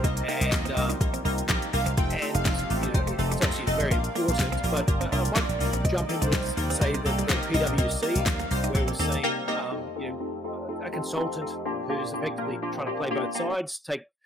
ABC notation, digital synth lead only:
X:1
M:4/4
L:1/16
Q:1/4=124
K:Cdor
V:1 name="Digital synth lead"
e z2 e3 z8 f z | g z2 f3 z8 e z | f z2 f3 z6 d3 z | e z2 c3 z8 e z |
e z2 f3 z8 e z | z16 | z16 |]